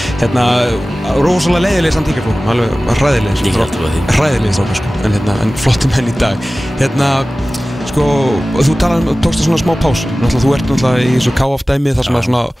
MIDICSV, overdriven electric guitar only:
0, 0, Header, 1, 2, 480
1, 0, Start_track
1, 0, Key_signature, 2, "minor"
1, 0, Tempo, 406229
1, 95, Time_signature, 4, 2, 24, 8
1, 13496, End_track
2, 0, Start_track
2, 0, Title_t, "Overdriven electric guitar"
2, 0, Program_c, 0, 29
2, 0, Note_on_c, 0, 62, 64
2, 0, Note_on_c, 0, 66, 74
2, 105, Note_on_c, 0, 55, 96
2, 112, Note_on_c, 0, 59, 109
2, 119, Note_off_c, 0, 62, 0
2, 123, Note_on_c, 0, 62, 112
2, 124, Note_off_c, 0, 66, 0
2, 129, Note_on_c, 0, 67, 106
2, 325, Note_off_c, 0, 67, 0
2, 339, Note_on_c, 0, 67, 71
2, 350, Note_off_c, 0, 62, 0
2, 354, Note_on_c, 0, 62, 72
2, 360, Note_off_c, 0, 59, 0
2, 365, Note_on_c, 0, 59, 66
2, 574, Note_off_c, 0, 55, 0
2, 588, Note_on_c, 0, 55, 70
2, 595, Note_off_c, 0, 59, 0
2, 598, Note_off_c, 0, 67, 0
2, 599, Note_on_c, 0, 59, 79
2, 604, Note_off_c, 0, 62, 0
2, 609, Note_on_c, 0, 62, 81
2, 612, Note_on_c, 0, 67, 88
2, 1044, Note_off_c, 0, 55, 0
2, 1058, Note_on_c, 0, 55, 109
2, 1059, Note_off_c, 0, 59, 0
2, 1064, Note_on_c, 0, 59, 105
2, 1066, Note_off_c, 0, 67, 0
2, 1070, Note_off_c, 0, 62, 0
2, 1075, Note_on_c, 0, 62, 97
2, 1080, Note_on_c, 0, 67, 103
2, 1285, Note_off_c, 0, 67, 0
2, 1300, Note_on_c, 0, 67, 89
2, 1311, Note_off_c, 0, 62, 0
2, 1316, Note_on_c, 0, 62, 70
2, 1318, Note_off_c, 0, 59, 0
2, 1323, Note_on_c, 0, 59, 61
2, 1522, Note_off_c, 0, 55, 0
2, 1536, Note_on_c, 0, 55, 75
2, 1540, Note_off_c, 0, 59, 0
2, 1544, Note_on_c, 0, 59, 87
2, 1546, Note_off_c, 0, 67, 0
2, 1547, Note_off_c, 0, 62, 0
2, 1552, Note_on_c, 0, 62, 74
2, 1560, Note_on_c, 0, 67, 84
2, 1762, Note_off_c, 0, 67, 0
2, 1776, Note_on_c, 0, 67, 74
2, 1786, Note_off_c, 0, 62, 0
2, 1790, Note_on_c, 0, 62, 64
2, 1794, Note_off_c, 0, 59, 0
2, 1799, Note_on_c, 0, 59, 59
2, 1997, Note_off_c, 0, 55, 0
2, 1997, Note_off_c, 0, 67, 0
2, 2011, Note_on_c, 0, 54, 90
2, 2012, Note_off_c, 0, 59, 0
2, 2017, Note_on_c, 0, 59, 107
2, 2021, Note_off_c, 0, 62, 0
2, 2026, Note_on_c, 0, 62, 112
2, 2034, Note_on_c, 0, 66, 121
2, 2241, Note_off_c, 0, 66, 0
2, 2246, Note_on_c, 0, 66, 82
2, 2255, Note_off_c, 0, 62, 0
2, 2259, Note_off_c, 0, 59, 0
2, 2260, Note_on_c, 0, 62, 74
2, 2263, Note_on_c, 0, 59, 55
2, 2473, Note_off_c, 0, 54, 0
2, 2478, Note_on_c, 0, 54, 77
2, 2480, Note_off_c, 0, 59, 0
2, 2485, Note_on_c, 0, 59, 83
2, 2486, Note_off_c, 0, 62, 0
2, 2491, Note_on_c, 0, 62, 86
2, 2498, Note_off_c, 0, 66, 0
2, 2503, Note_on_c, 0, 66, 75
2, 2947, Note_off_c, 0, 54, 0
2, 2952, Note_on_c, 0, 54, 101
2, 2962, Note_off_c, 0, 59, 0
2, 2967, Note_on_c, 0, 59, 103
2, 2968, Note_off_c, 0, 62, 0
2, 2973, Note_off_c, 0, 66, 0
2, 2973, Note_on_c, 0, 62, 96
2, 2977, Note_on_c, 0, 66, 111
2, 3190, Note_off_c, 0, 66, 0
2, 3194, Note_on_c, 0, 66, 77
2, 3203, Note_off_c, 0, 62, 0
2, 3208, Note_on_c, 0, 62, 68
2, 3216, Note_off_c, 0, 59, 0
2, 3220, Note_on_c, 0, 59, 62
2, 3436, Note_off_c, 0, 54, 0
2, 3441, Note_off_c, 0, 59, 0
2, 3441, Note_on_c, 0, 54, 75
2, 3446, Note_on_c, 0, 59, 86
2, 3449, Note_off_c, 0, 62, 0
2, 3453, Note_off_c, 0, 66, 0
2, 3454, Note_on_c, 0, 62, 82
2, 3457, Note_on_c, 0, 66, 78
2, 3674, Note_off_c, 0, 66, 0
2, 3678, Note_on_c, 0, 66, 78
2, 3690, Note_off_c, 0, 62, 0
2, 3695, Note_on_c, 0, 62, 66
2, 3697, Note_off_c, 0, 59, 0
2, 3702, Note_on_c, 0, 59, 63
2, 3909, Note_on_c, 0, 47, 97
2, 3915, Note_off_c, 0, 54, 0
2, 3919, Note_off_c, 0, 59, 0
2, 3920, Note_on_c, 0, 54, 99
2, 3924, Note_on_c, 0, 59, 120
2, 3925, Note_off_c, 0, 62, 0
2, 3927, Note_off_c, 0, 66, 0
2, 3929, Note_on_c, 0, 62, 112
2, 3932, Note_on_c, 0, 66, 114
2, 4140, Note_off_c, 0, 66, 0
2, 4154, Note_on_c, 0, 66, 75
2, 4157, Note_off_c, 0, 62, 0
2, 4164, Note_off_c, 0, 59, 0
2, 4171, Note_on_c, 0, 62, 72
2, 4178, Note_on_c, 0, 59, 61
2, 4384, Note_off_c, 0, 54, 0
2, 4396, Note_off_c, 0, 47, 0
2, 4396, Note_off_c, 0, 59, 0
2, 4399, Note_on_c, 0, 54, 71
2, 4405, Note_off_c, 0, 62, 0
2, 4410, Note_on_c, 0, 59, 78
2, 4414, Note_off_c, 0, 66, 0
2, 4419, Note_on_c, 0, 62, 82
2, 4428, Note_on_c, 0, 66, 88
2, 4872, Note_off_c, 0, 54, 0
2, 4880, Note_on_c, 0, 47, 92
2, 4881, Note_off_c, 0, 59, 0
2, 4885, Note_off_c, 0, 62, 0
2, 4886, Note_on_c, 0, 54, 103
2, 4889, Note_off_c, 0, 66, 0
2, 4895, Note_on_c, 0, 59, 104
2, 4899, Note_on_c, 0, 62, 111
2, 4904, Note_on_c, 0, 66, 110
2, 5103, Note_off_c, 0, 66, 0
2, 5117, Note_on_c, 0, 66, 87
2, 5118, Note_off_c, 0, 62, 0
2, 5130, Note_off_c, 0, 59, 0
2, 5133, Note_on_c, 0, 62, 68
2, 5144, Note_on_c, 0, 59, 65
2, 5341, Note_off_c, 0, 54, 0
2, 5355, Note_off_c, 0, 59, 0
2, 5356, Note_on_c, 0, 54, 75
2, 5358, Note_off_c, 0, 62, 0
2, 5362, Note_off_c, 0, 47, 0
2, 5365, Note_off_c, 0, 66, 0
2, 5369, Note_on_c, 0, 59, 79
2, 5372, Note_on_c, 0, 62, 70
2, 5379, Note_on_c, 0, 66, 75
2, 5585, Note_off_c, 0, 66, 0
2, 5597, Note_off_c, 0, 62, 0
2, 5599, Note_on_c, 0, 66, 76
2, 5610, Note_off_c, 0, 59, 0
2, 5612, Note_on_c, 0, 62, 65
2, 5624, Note_on_c, 0, 59, 60
2, 5826, Note_off_c, 0, 54, 0
2, 5828, Note_off_c, 0, 66, 0
2, 5834, Note_off_c, 0, 62, 0
2, 5839, Note_on_c, 0, 47, 90
2, 5840, Note_off_c, 0, 59, 0
2, 5848, Note_on_c, 0, 54, 92
2, 5858, Note_on_c, 0, 59, 107
2, 5863, Note_on_c, 0, 62, 97
2, 5864, Note_on_c, 0, 66, 103
2, 7747, Note_off_c, 0, 47, 0
2, 7753, Note_off_c, 0, 54, 0
2, 7762, Note_off_c, 0, 59, 0
2, 7762, Note_on_c, 0, 47, 85
2, 7764, Note_off_c, 0, 62, 0
2, 7765, Note_off_c, 0, 66, 0
2, 7767, Note_on_c, 0, 54, 93
2, 7777, Note_on_c, 0, 59, 88
2, 7777, Note_on_c, 0, 62, 106
2, 7781, Note_on_c, 0, 66, 106
2, 9435, Note_off_c, 0, 47, 0
2, 9438, Note_off_c, 0, 54, 0
2, 9443, Note_off_c, 0, 59, 0
2, 9443, Note_off_c, 0, 62, 0
2, 9443, Note_on_c, 0, 45, 78
2, 9445, Note_off_c, 0, 66, 0
2, 9452, Note_on_c, 0, 52, 90
2, 9459, Note_on_c, 0, 57, 96
2, 9468, Note_on_c, 0, 61, 97
2, 9472, Note_on_c, 0, 64, 99
2, 11355, Note_off_c, 0, 45, 0
2, 11360, Note_off_c, 0, 52, 0
2, 11363, Note_off_c, 0, 57, 0
2, 11367, Note_off_c, 0, 61, 0
2, 11369, Note_off_c, 0, 64, 0
2, 11370, Note_on_c, 0, 45, 85
2, 11379, Note_on_c, 0, 52, 91
2, 11386, Note_on_c, 0, 57, 99
2, 11391, Note_on_c, 0, 61, 95
2, 11397, Note_on_c, 0, 64, 102
2, 13276, Note_off_c, 0, 45, 0
2, 13280, Note_off_c, 0, 52, 0
2, 13284, Note_off_c, 0, 57, 0
2, 13286, Note_off_c, 0, 61, 0
2, 13290, Note_off_c, 0, 64, 0
2, 13295, Note_on_c, 0, 47, 93
2, 13304, Note_on_c, 0, 54, 91
2, 13315, Note_on_c, 0, 59, 96
2, 13319, Note_on_c, 0, 62, 98
2, 13496, Note_off_c, 0, 47, 0
2, 13496, Note_off_c, 0, 54, 0
2, 13496, Note_off_c, 0, 59, 0
2, 13496, Note_off_c, 0, 62, 0
2, 13496, End_track
0, 0, End_of_file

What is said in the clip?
hérna, rosalega leiðilegir samtingaflokkum, alveg ræðilegir því. ræðilegir strákar, sko, en hérna, en flottum menn í dag. Hérna, sko þú talar um, tókst þér svona smá pásu. Náttúrulega, þú ert náttúrulega í þessu káafdæmi þar sem að svona